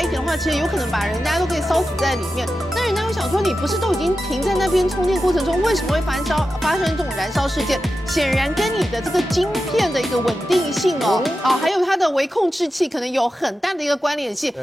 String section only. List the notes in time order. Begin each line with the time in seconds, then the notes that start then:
Already playing: A3 E4
0.04 D3 F3 F4
1.99 G3 B3 G4
3.94 D3 A3
5.89 C3 E3 A3 E4 A4
7.84 D3 F3 F4
9.79 G3 B3 G4